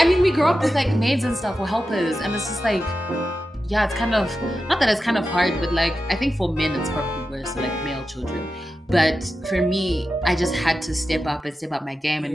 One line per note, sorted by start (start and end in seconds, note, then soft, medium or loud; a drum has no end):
0.00 0.19 F3 medium
0.00 0.19 B3 medium
0.00 0.19 D4 medium
0.00 0.19 G#4 medium
0.06 0.18 C#2 medium
0.19 0.83 G#2 medium
0.19 0.75 G#3 medium
0.19 0.75 B3 medium
0.19 0.75 D4 medium
0.19 0.75 F4 medium
0.40 0.51 F3 medium
0.40 0.52 G#3 medium
0.40 0.52 B3 medium
0.40 0.52 D4 medium
0.40 0.52 E4 medium
0.85 1.27 G#2 medium
0.85 1.05 G#3 medium
0.85 1.05 A#3 medium
0.85 1.05 C4 medium
0.85 1.05 D#4 medium
0.85 1.06 F#4 medium
1.21 1.40 G#3 medium
1.21 1.40 D#4 medium
1.21 1.40 F#4 medium
1.21 1.40 C5 medium
1.42 1.52 A2 medium
1.42 1.53 F#3 medium
1.42 1.53 C4 medium
1.42 1.53 D#4 medium
1.42 1.53 A#4 medium
1.53 2.17 D#2 medium
1.53 1.88 F#3 medium
1.53 1.88 C4 medium
1.53 1.87 D#4 medium
1.53 1.88 G#4 medium
1.86 2.09 F#3 medium
1.86 2.20 G#3 soft
1.86 2.20 A#3 soft
1.86 2.20 C4 soft
1.86 2.08 C4 medium
1.86 2.21 D#4 soft
1.86 2.08 D#4 medium
1.86 2.21 G#4 medium
1.86 2.08 A#4 medium
2.10 2.21 G#3 medium
2.10 2.21 D#4 medium
2.10 2.21 F#4 medium
2.10 2.21 C5 medium
2.20 2.71 C2 medium
2.20 2.43 C4 medium
2.20 2.42 F#4 medium
2.20 2.43 A#4 medium
2.20 2.43 D#5 loud
2.45 2.55 C#4 medium
2.45 2.55 F#4 medium
2.45 2.55 A#4 medium
2.45 2.55 F5 medium
2.57 2.76 C4 medium
2.57 2.76 F#4 medium
2.57 2.76 A#4 medium
2.57 2.76 D#5 medium
2.74 2.86 D#2 medium
2.78 3.08 A3 medium
2.78 3.08 D#4 medium
2.78 3.08 F4 medium
2.78 3.08 C5 medium
2.86 3.50 F2 medium
3.08 3.20 F3 medium
3.08 3.20 A3 medium
3.08 3.41 A3 medium
3.08 3.20 C4 medium
3.08 3.20 D#4 medium
3.08 3.41 D#4 medium
3.08 3.20 F4 medium
3.08 3.41 F4 medium
3.08 3.41 C5 medium
3.54 4.18 A#1 medium
3.89 4.08 A#3 medium
3.89 4.08 F4 medium
3.89 4.08 G#4 medium
3.89 4.08 C#5 loud
4.10 4.22 G#3 medium
4.10 4.22 C#4 medium
4.10 4.22 F4 medium
4.10 4.22 C5 loud
4.20 4.84 F1 medium
4.20 4.56 G#3 medium
4.20 4.56 C#4 medium
4.24 4.56 F4 medium
4.24 4.56 A#4 medium
4.41 4.53 G#3 medium
4.41 4.53 A#3 medium
4.41 4.53 C4 medium
4.41 4.53 C#4 medium
4.41 4.54 F4 medium
4.57 4.89 A#3 medium
4.57 4.89 F4 medium
4.57 4.89 G#4 medium
4.57 4.89 C5 medium
4.87 5.38 D#2 medium
5.07 5.19 G3 medium
5.07 5.19 A#3 medium
5.07 5.20 C#4 medium
5.07 5.20 D#4 medium
5.07 5.20 F4 medium
5.24 5.42 C#4 medium
5.24 5.42 G4 medium
5.24 5.42 A#4 medium
5.24 5.42 F5 loud
5.40 5.53 E2 medium
5.40 5.53 G3 medium
5.40 5.53 A#3 medium
5.40 5.53 C#4 medium
5.40 5.53 D#4 medium
5.40 5.54 G4 medium
5.45 5.56 C#4 medium
5.45 5.56 G4 medium
5.45 5.56 A#4 medium
5.45 5.56 D#5 medium
5.54 6.18 A#1 loud
5.54 5.90 A#3 medium
5.54 5.90 D#4 medium
5.54 5.90 C#5 medium
5.58 5.90 G4 medium
5.91 6.23 C#4 medium
5.91 6.23 G4 medium
5.91 6.23 A#4 medium
5.91 6.23 D#5 medium
6.21 6.63 G#1 medium
6.57 6.75 G#3 medium
6.57 6.75 D#4 medium
6.57 6.75 F#4 medium
6.57 6.75 C5 medium
6.66 6.76 D#2 medium
6.75 6.87 C2 medium
6.75 6.87 F3 medium
6.75 6.89 F#3 medium
6.75 6.87 A3 medium
6.75 6.87 C4 medium
6.75 6.89 C4 medium
6.75 6.87 D#4 medium
6.75 6.89 D#4 medium
6.75 6.88 F4 medium
6.75 6.89 A#4 loud
6.88 7.52 F1 medium
6.88 7.23 F3 medium
6.88 7.23 C4 medium
6.88 7.23 D#4 medium
6.88 7.23 A4 medium
7.44 7.49 A3 medium
7.44 7.49 C4 medium
7.44 7.49 D#4 medium
7.44 7.49 F4 medium
7.55 8.18 A#1 medium
7.55 8.07 F3 medium
7.55 7.74 G#3 medium
7.55 7.74 A#3 medium
7.55 8.07 A#3 medium
7.55 7.74 C4 medium
7.55 7.75 C#4 medium
7.55 8.07 C#4 medium
7.55 7.75 F4 medium
7.55 8.07 G#4 loud
8.22 8.86 D#2 medium
8.22 8.74 D#3 medium
8.22 8.41 G3 medium
8.22 8.41 A#3 soft
8.22 8.74 A#3 medium
8.22 8.41 C#4 soft
8.22 8.74 C#4 medium
8.22 8.41 D#4 soft
8.22 8.42 F4 medium
8.22 8.74 G4 medium
8.89 9.00 G#2 medium
8.89 9.40 A#3 medium
8.89 9.41 C4 soft
8.89 9.41 F#4 medium
9.00 9.11 F#2 medium
9.11 9.22 D#2 medium
9.22 9.41 F2 loud
9.43 9.56 D5 medium
9.43 muted upright bass stroke soft
9.55 9.88 D#2 medium
9.55 9.77 D#5 medium
9.77 9.89 F#4 soft
9.88 10.21 C2 medium
9.88 10.10 A#4 medium
10.05 10.07 D5 soft
10.10 10.22 D#5 medium
10.22 10.54 C#2 medium
10.22 10.43 F5 medium
10.41 11.07 B3 soft
10.41 11.07 D#4 soft
10.41 11.08 F4 medium
10.41 10.51 C#5 medium
10.54 10.74 A#1 loud
10.76 muted upright bass stroke soft
10.88 11.21 B1 medium
11.09 11.21 B3 soft
11.09 11.21 D#4 soft
11.09 11.21 F4 soft
11.21 11.40 C#2 medium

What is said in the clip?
i mean we grew up with like maids and stuff or helpers and it's just like yeah it's kind of not that it's kind of hard but like i think for men it's probably worse so like male children. But for me i just had to step up and step up my game and